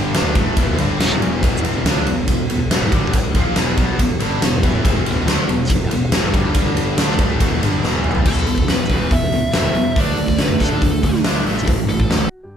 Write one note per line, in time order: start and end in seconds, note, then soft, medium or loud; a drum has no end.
0.00 0.11 G1 medium
0.00 0.13 G2 medium
0.00 0.13 D3 medium
0.00 0.14 G3 loud
0.14 0.33 D2 medium
0.14 0.35 D3 medium
0.14 0.35 A3 medium
0.14 0.35 D4 medium
0.14 snare loud
0.14 ride medium
0.35 0.55 A1 medium
0.35 0.56 A2 medium
0.35 0.56 E3 medium
0.35 0.57 A3 medium
0.35 kick loud
0.35 ride medium
0.57 0.77 E1 medium
0.57 0.77 E2 medium
0.57 0.78 B2 medium
0.57 0.78 E3 medium
0.57 kick loud
0.57 ride medium
0.77 0.98 G1 medium
0.77 0.99 G2 medium
0.77 0.99 D3 medium
0.77 0.99 G3 medium
0.77 ride medium
0.98 1.39 E1 medium
0.98 1.42 E2 medium
0.98 1.42 B2 medium
0.98 1.42 E3 loud
0.98 snare loud
0.98 ride medium
1.22 ride medium
1.43 1.82 E1 medium
1.43 1.85 E2 medium
1.43 1.85 B2 medium
1.43 1.85 E3 loud
1.43 kick loud
1.43 ride medium
1.64 ride medium
1.85 2.05 D2 medium
1.85 2.06 D3 medium
1.85 2.07 A3 medium
1.85 2.07 D4 medium
1.85 snare medium
1.85 ride medium
2.05 2.26 E1 medium
2.05 2.24 E2 medium
2.05 2.24 B2 medium
2.05 ride medium
2.28 2.48 E1 medium
2.28 2.45 E2 medium
2.28 2.45 B2 medium
2.28 kick medium
2.28 ride medium
2.49 2.69 E1 medium
2.49 2.67 E2 medium
2.49 2.67 B2 medium
2.49 ride medium
2.69 2.90 E1 medium
2.69 2.91 E2 medium
2.69 2.92 B2 medium
2.69 2.92 E3 loud
2.69 snare loud
2.69 ride medium
2.91 3.12 G1 medium
2.91 3.13 G2 medium
2.91 3.13 D3 loud
2.91 3.13 G3 loud
2.91 kick medium
2.91 ride medium
3.13 muted picked electric bass stroke soft
3.13 muted distorted electric guitar stroke medium
3.13 kick loud
3.13 ride loud
3.34 3.54 A#1 medium
3.34 3.56 A#2 medium
3.34 3.56 F3 medium
3.34 3.56 A#3 medium
3.34 kick medium
3.34 ride medium
3.56 3.76 E1 medium
3.56 3.77 E2 medium
3.56 3.76 B2 medium
3.56 3.77 E3 loud
3.56 snare loud
3.56 ride medium
3.77 3.97 B1 medium
3.77 3.98 B2 medium
3.77 3.99 F#3 loud
3.77 3.99 B3 loud
3.77 kick medium
3.77 ride medium
3.99 4.19 E1 medium
3.99 4.16 E2 medium
3.99 4.16 B2 medium
3.99 kick medium
3.99 ride medium
4.19 4.40 G1 medium
4.19 4.41 G2 medium
4.19 4.41 D3 medium
4.19 4.41 G3 loud
4.19 ride medium
4.41 4.61 E1 medium
4.41 4.59 E2 medium
4.41 4.59 B2 medium
4.41 snare loud
4.41 ride medium
4.63 4.83 E2 loud
4.63 4.84 E3 medium
4.63 4.84 B3 medium
4.63 4.84 E4 loud
4.63 kick medium
4.63 ride medium
4.84 5.24 E1 medium
4.84 5.26 E2 medium
4.84 5.26 B2 medium
4.84 5.27 E3 loud
4.84 kick loud
4.84 ride medium
5.06 ride medium
5.26 5.46 D2 medium
5.26 5.47 D3 medium
5.26 5.48 A3 loud
5.26 5.48 D4 loud
5.26 snare loud
5.26 ride medium
5.49 5.68 E1 medium
5.49 5.66 E2 medium
5.49 5.66 B2 medium
5.49 ride medium
5.69 5.89 E1 medium
5.69 5.87 E2 medium
5.69 5.87 B2 medium
5.69 kick medium
5.69 ride medium
5.91 6.11 E1 medium
5.91 6.08 E2 medium
5.91 6.08 B2 medium
5.91 ride medium
6.12 6.32 E1 medium
6.12 6.32 E2 medium
6.12 6.33 B2 medium
6.12 6.33 E3 medium
6.12 snare loud
6.12 ride medium
6.33 6.53 G1 loud
6.33 6.53 G2 loud
6.33 6.54 D3 loud
6.33 6.54 G3 loud
6.33 kick medium
6.33 ride medium
6.54 6.95 G1 medium
6.54 6.97 G2 medium
6.54 6.96 D3 medium
6.54 6.97 G3 loud
6.54 kick loud
6.54 ride medium
6.77 ride medium
6.97 7.17 D2 medium
6.97 7.18 D3 medium
6.97 7.18 A3 loud
6.97 7.19 D4 loud
6.97 snare loud
6.97 ride medium
7.19 7.39 A1 medium
7.19 7.40 A2 medium
7.19 7.40 E3 medium
7.19 7.40 A3 medium
7.19 kick loud
7.19 ride medium
7.40 7.60 E1 medium
7.40 7.60 E2 medium
7.40 7.61 B2 medium
7.40 7.61 E3 medium
7.40 kick medium
7.40 ride medium
7.61 7.82 G1 medium
7.61 7.82 G2 medium
7.61 7.82 D3 medium
7.61 7.82 G3 medium
7.61 ride medium
7.83 8.23 E1 medium
7.83 8.24 E2 medium
7.83 8.25 B2 medium
7.83 8.25 E3 loud
7.83 snare medium
8.04 mid tom medium
8.15 floor tom medium
8.25 8.44 E1 medium
8.25 8.45 E2 medium
8.25 8.46 B2 medium
8.25 8.46 E3 medium
8.25 8.66 A4 medium
8.25 kick medium
8.25 crash medium
8.46 8.65 E1 medium
8.46 8.66 E2 medium
8.46 8.66 B2 medium
8.46 open hi-hat soft
8.58 kick medium
8.68 8.86 E1 medium
8.68 8.88 E2 medium
8.68 8.88 B2 medium
8.68 9.13 B4 medium
8.68 snare medium
8.68 open hi-hat medium
8.89 9.08 E1 medium
8.89 9.10 E2 medium
8.89 9.11 B2 medium
8.89 9.11 E3 medium
8.89 kick medium
8.89 open hi-hat soft
9.11 9.29 E1 medium
9.11 9.31 E2 medium
9.11 9.31 B2 medium
9.11 9.56 E5 medium
9.11 kick loud
9.11 open hi-hat medium
9.32 9.50 E1 medium
9.32 9.52 E2 medium
9.32 9.52 B2 medium
9.32 open hi-hat soft
9.53 9.72 E1 medium
9.53 9.74 E2 medium
9.53 9.74 B2 medium
9.53 9.74 E3 medium
9.53 snare loud
9.53 open hi-hat medium
9.58 10.00 E5 medium
9.74 9.94 E2 medium
9.74 9.95 B2 medium
9.74 open hi-hat soft
9.96 10.15 D2 medium
9.96 10.16 D3 medium
9.96 10.17 A3 medium
9.96 10.17 D4 loud
9.96 kick loud
9.96 open hi-hat medium
10.00 10.41 D5 medium
10.17 10.36 D2 medium
10.17 10.37 D3 medium
10.17 10.37 A3 medium
10.17 open hi-hat soft
10.28 kick medium
10.28 snare soft
10.38 10.57 D2 medium
10.38 10.58 D3 medium
10.38 10.58 A3 medium
10.38 10.61 B4 medium
10.38 snare medium
10.38 open hi-hat medium
10.60 10.79 D2 medium
10.60 10.80 D3 medium
10.60 10.80 A3 medium
10.60 10.81 D4 medium
10.60 11.21 A4 medium
10.60 kick medium
10.60 open hi-hat soft
10.82 11.00 D2 medium
10.82 11.01 D3 medium
10.82 11.01 A3 medium
10.82 kick medium
10.82 open hi-hat medium
11.03 11.21 D2 medium
11.03 11.23 D3 medium
11.03 11.23 A3 medium
11.03 kick medium
11.03 open hi-hat medium
11.14 snare soft
11.24 11.43 D2 medium
11.24 11.45 D3 medium
11.24 11.45 A3 medium
11.24 11.46 D4 loud
11.24 snare loud
11.24 open hi-hat medium
11.45 11.64 A1 medium
11.45 11.66 A2 medium
11.45 11.66 E3 medium
11.45 11.67 A3 loud
11.45 open hi-hat soft
11.67 11.86 A1 medium
11.67 11.87 A2 medium
11.67 11.87 E3 medium
11.67 kick loud
11.67 open hi-hat medium
11.88 12.07 A1 medium
11.88 12.08 A2 medium
11.88 12.09 E3 medium
11.88 12.29 A4 medium
11.88 open hi-hat soft
12.00 kick medium
12.10 12.28 A1 medium
12.10 12.29 A2 medium
12.10 12.29 E3 medium
12.10 snare medium
12.10 open hi-hat medium